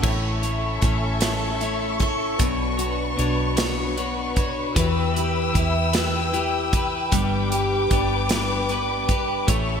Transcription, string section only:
0.04 2.38 A4 medium
0.04 2.38 E5 medium
0.04 4.72 C#6 medium
2.38 4.74 D4 medium
2.38 7.08 B4 medium
4.77 9.45 G5 medium
4.77 7.11 E6 medium
7.12 9.46 B4 medium
7.12 9.46 D6 medium
9.48 9.80 A4 medium
9.48 9.80 E5 medium
9.48 9.80 C#6 medium

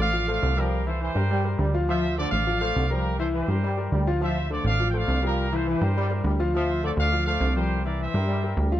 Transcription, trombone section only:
0.00 0.17 D3 medium
0.44 0.51 D3 medium
0.58 0.80 F3 medium
1.01 1.16 E3 medium
1.31 1.46 G3 loud
1.59 1.75 G3 medium
1.88 2.04 F3 loud
2.19 2.51 D3 medium
2.76 2.83 D3 medium
2.91 3.14 F3 medium
3.34 3.49 E3 medium
3.63 3.79 G3 medium
3.92 4.07 G3 medium
4.21 4.36 F3 medium
4.50 4.83 D3 medium
5.09 5.17 D3 medium
5.23 5.46 F3 medium
5.67 5.82 E3 medium
5.97 6.12 G3 loud
6.24 6.40 G3 medium
6.54 6.70 F3 loud
6.83 7.16 D3 medium
7.41 7.48 D3 medium
7.56 7.79 F3 medium
7.99 8.14 E3 medium
8.28 8.44 G3 medium
8.59 8.74 G3 medium

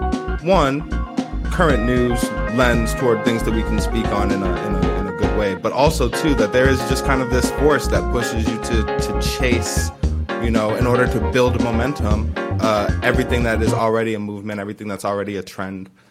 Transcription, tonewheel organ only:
0.00 0.35 F#4 medium
1.69 2.07 D#5 loud
2.10 2.49 C5 loud
2.47 2.72 D#5 loud
2.73 3.01 D#5 loud
2.99 3.48 C5 loud
3.51 3.89 A#4 medium
3.92 4.19 F#4 medium
4.18 4.57 F4 medium
4.56 5.10 G#4 loud
5.08 5.57 A#4 medium
6.13 6.40 A#4 loud
6.38 6.63 G#4 medium
6.64 7.18 G#4 loud
7.16 7.70 A#4 loud
7.68 7.93 G#4 medium
7.94 8.21 F4 loud
8.20 8.32 G#4 medium
8.45 9.46 G#4 medium

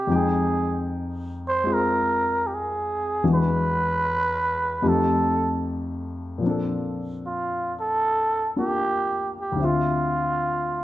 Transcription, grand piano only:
0.00 0.11 E4 medium
0.07 3.23 F2 medium
0.07 3.23 F3 soft
0.07 1.62 G#3 soft
0.07 3.24 D#4 soft
0.12 3.25 G5 medium
1.64 3.22 G#3 soft
1.64 3.23 C4 soft
1.64 3.24 F4 soft
1.64 3.24 G#4 soft
3.23 4.82 E2 soft
3.23 4.82 E3 soft
3.23 4.82 G#3 soft
3.23 4.82 D4 soft
3.23 4.82 F#4 medium
4.82 6.41 F2 medium
4.82 6.39 F3 soft
4.82 6.42 A3 soft
4.82 6.42 D#4 soft
4.82 6.42 G4 medium
6.38 9.57 A#2 soft
6.38 9.58 F3 soft
6.43 9.57 C4 soft
6.43 8.55 D4 soft
6.49 9.62 A4 medium
8.56 9.59 A#3 soft
8.56 9.59 D4 soft
8.56 9.59 F4 soft
8.56 9.60 A#4 soft
9.52 10.83 D2 medium
9.56 10.83 D3 soft
9.56 10.83 C4 soft
9.61 10.83 F4 medium
9.61 10.83 E5 soft

